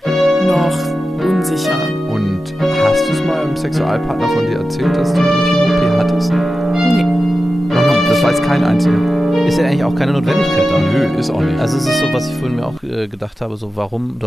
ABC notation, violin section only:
X:1
M:4/4
L:1/16
Q:"Swing 16ths" 1/4=94
K:Ebm
V:1 name="Violin section"
d4- d z4 z e z4 z | d4- d z4 z B z4 z | =d4- d z4 z f z4 z | =d4- d z4 z B z4 z |
d4- d z4 z e z4 z |]